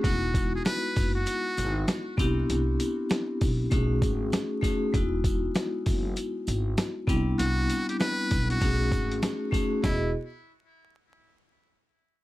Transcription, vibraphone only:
X:1
M:4/4
L:1/8
Q:"Swing 16ths" 1/4=98
K:E
V:1 name="Vibraphone"
[G,B,DEF]3 z4 [B,=C=DE=G]- | [B,=C=DE=G]2 z2 [A,^C^DF^G]2 z [A,CDFG] | [G,B,DEF]3 z4 [=G,B,=C=DE]- | [=G,B,=C=DE]2 z2 [A,^C^DF^G]2 z [A,CDFG] |
[B,EFGd] z6 z |]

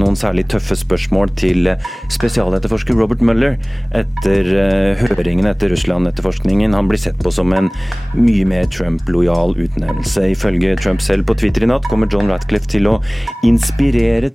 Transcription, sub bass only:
X:1
M:4/4
L:1/16
Q:1/4=84
K:Fm
V:1 name="Sub bass" clef=bass
F,,,8- F,,,2 z F,,,4 F,,,- | F,,,2 F,,,12- F,,,2 | F,,,8- F,,,2 z F,,,4 F,,,- | F,,,2 F,,,8- F,,,2 G,,,4 |
F,,,8- F,,,2 z A,,,4 F,,, |]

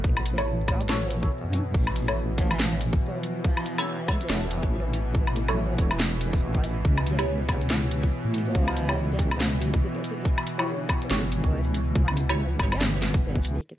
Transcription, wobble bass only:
X:1
M:4/4
L:1/16
Q:"Swing 16ths" 1/4=141
K:Amix
V:1 name="Wobble bass" clef=bass
A,,,12 z F,,3 | A,,,12 z4 | z8 E,,,3 A,,,4- A,,,- | A,,,6 E,,,6 A,,,4 |
C,,12 z A,,3 | C,,12 z4 | z8 G,,,3 C,,4- C,,- | C,,6 G,,,6 G,,,2 C,,2 |]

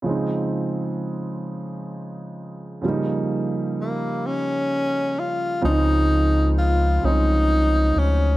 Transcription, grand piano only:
X:1
M:6/8
L:1/8
Q:3/8=43
K:Db
V:1 name="Grand piano" clef=bass
[D,F,A,CE]6 | [D,F,=G,B,E]6 | [D,F,A,C=DE]2 z [F,A,C_DE]2 z |]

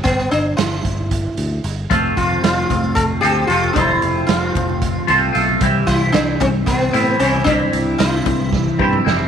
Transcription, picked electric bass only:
X:1
M:7/8
L:1/8
Q:1/4=113
K:Flyd
V:1 name="Picked electric bass" clef=bass
G,,, G,,, G,,, G,,,2 D,, G,,, | F,,, F,,, F,,, F,,, F,,, D,, F,,, | F,,, F,,, F,,, F,,,2 C,, B,,, | C,, C,, C,, C,, C,, A,, C,, |
C,, C,, C,, C,,2 G,, F,,, |]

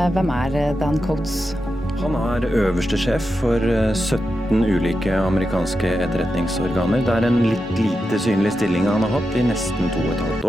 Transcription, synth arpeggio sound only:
X:1
M:4/4
L:1/16
Q:1/4=92
K:F#m
V:1 name="Synth arpeggio sound" clef=bass
F, E, F,, z C F,, F, E, F,, z C F,, F, E, F,, z | C F,, F, E, F,, z C F,, F, E, F,, z C F,, F, E, | F,, z C F,, F, E, F,, z C F,, C, F,, A,, A,, F, F,, | F, A,, F,, z C F,, F, A,, F,, z C F,, F, A,, F,, z |]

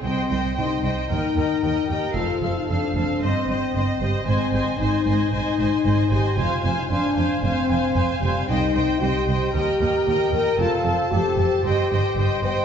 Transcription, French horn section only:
X:1
M:4/4
L:1/16
Q:1/4=114
K:Cm
V:1 name="French horn section"
C4 E4 E6 G2 | F3 E D4 C6 G,2 | C4 E4 E6 G2 | F3 E D4 C6 G,2 |
E4 G4 G6 B2 | F4 G4 G6 c2 |]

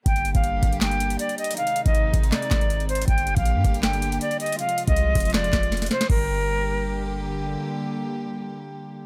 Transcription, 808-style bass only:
X:1
M:4/4
L:1/16
Q:1/4=159
K:Gphr
V:1 name="808-style bass" clef=bass
G,,,3 G,,,3 G,,,6 z4 | z3 A,,,3 A,,,2 z2 A,,,6 | G,,,3 B,,,2 G,, G,,,6 z4 | z3 C,,3 F,,,4 F,,,4 z2 |
G,,,16 | z16 |]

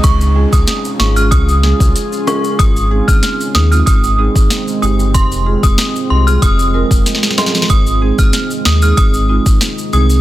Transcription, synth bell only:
X:1
M:4/4
L:1/16
Q:1/4=94
K:Ab
V:1 name="Synth bell"
d' z2 e' z2 d' f' e'3 z3 d' z | e' z2 f' z2 e' f' e'3 z3 e' z | c' z2 e' z2 c' f' e'3 z3 c' z | e' z2 f' z2 e' f' e'3 z3 e' z |]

